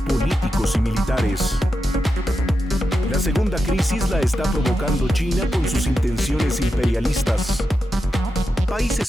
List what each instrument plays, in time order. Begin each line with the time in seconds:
Already playing: ambient pad F#3 C#4
0.09 analog synth bass F#1, open hi-hat, percussion blips
0.20 analog synth bass F#1, acid bass C#4, closed hi-hat
0.31 kick, clap, closed hi-hat, percussion blips
0.42 acid bass F#3, closed hi-hat
0.53 analog synth bass F#1, acid bass G3, open hi-hat
0.64 analog synth bass F#1, closed hi-hat, percussion blips
0.75 kick, closed hi-hat
0.86 closed hi-hat, percussion blips
0.96 analog synth bass E1, acid bass G3, open hi-hat
1.07 analog synth bass F#1, closed hi-hat
1.18 acid bass F#3, kick, clap, closed hi-hat, percussion blips
1.29 acid bass C#4, closed hi-hat
1.40 analog synth bass E1, acid bass F#3, open hi-hat, percussion blips
1.51 analog synth bass E1, closed hi-hat
1.62 acid bass F#3, kick, closed hi-hat
1.73 closed hi-hat, percussion blips
1.83 analog synth bass F#1, open hi-hat
1.94 analog synth bass F#1, acid bass C#4, closed hi-hat, percussion blips
2.05 kick, clap, closed hi-hat
2.16 acid bass F#3, closed hi-hat
2.27 analog synth bass B1, acid bass G3, open hi-hat, percussion blips
2.38 analog synth bass B1, closed hi-hat
2.49 kick, closed hi-hat, percussion blips
2.60 closed hi-hat
2.70 analog synth bass F#1, acid bass G3, open hi-hat
2.81 analog synth bass F#1, percussion blips
2.92 acid bass F#3, kick, clap, closed hi-hat
3.03 acid bass C#4, closed hi-hat, percussion blips
3.14 analog synth bass F#1, acid bass F#3, open hi-hat
3.25 analog synth bass F#1, closed hi-hat
3.36 acid bass F#3, ambient pad B3, kick, closed hi-hat
3.46 closed hi-hat, percussion blips
3.57 analog synth bass F#1, open hi-hat
3.68 analog synth bass F#1, acid bass C#4, closed hi-hat
3.79 kick, clap, closed hi-hat, percussion blips
3.90 acid bass F#3, closed hi-hat
4.01 analog synth bass F#1, acid bass G3, open hi-hat, percussion blips
4.12 analog synth bass F#1, closed hi-hat
4.23 kick, closed hi-hat
4.33 closed hi-hat, percussion blips
4.44 analog synth bass E1, acid bass G3, open hi-hat
4.55 analog synth bass F#1, closed hi-hat, percussion blips
4.66 acid bass F#3, kick, clap, closed hi-hat
4.77 acid bass C#4, closed hi-hat
4.88 analog synth bass E1, acid bass F#3, open hi-hat, percussion blips
4.99 analog synth bass E1, closed hi-hat
5.10 acid bass F#3, kick, closed hi-hat, percussion blips
5.20 closed hi-hat
5.31 analog synth bass F#1, open hi-hat
5.42 analog synth bass F#1, acid bass C#4, percussion blips
5.53 kick, clap, closed hi-hat
5.64 acid bass F#3, closed hi-hat, percussion blips
5.75 analog synth bass B1, acid bass G3, open hi-hat
5.86 analog synth bass B1, closed hi-hat
5.96 kick, closed hi-hat, percussion blips
6.07 closed hi-hat
6.18 analog synth bass A1, acid bass G3, open hi-hat, percussion blips
6.29 analog synth bass A1, closed hi-hat
6.40 acid bass F#3, kick, clap, closed hi-hat
6.51 acid bass C#4, closed hi-hat, percussion blips
6.62 analog synth bass A1, acid bass F#3, open hi-hat
6.73 analog synth bass A1, closed hi-hat, percussion blips
6.83 acid bass F#3, kick, closed hi-hat
6.94 closed hi-hat
7.05 analog synth bass F#1, open hi-hat, percussion blips
7.16 analog synth bass F#1, acid bass C#4, closed hi-hat
7.27 kick, clap, closed hi-hat, percussion blips
7.38 acid bass F#3, closed hi-hat
7.49 analog synth bass F#1, acid bass G3, open hi-hat
7.60 analog synth bass F#1, percussion blips
7.70 kick, closed hi-hat
7.81 closed hi-hat, percussion blips
7.92 analog synth bass E1, acid bass G3, open hi-hat
8.03 analog synth bass F#1, closed hi-hat
8.14 acid bass F#3, kick, clap, closed hi-hat, percussion blips
8.25 acid bass C#4, closed hi-hat
8.36 analog synth bass E1, acid bass F#3, open hi-hat, percussion blips
8.47 analog synth bass E1, closed hi-hat
8.57 acid bass F#3, kick, closed hi-hat
8.68 closed hi-hat, percussion blips
8.79 analog synth bass F#1, open hi-hat
8.90 analog synth bass F#1, acid bass C#4, closed hi-hat, percussion blips
9.01 kick, clap, closed hi-hat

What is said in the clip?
políticos y militares. La segunda crisis la está provocando China con sus intenciones imperialistas. Países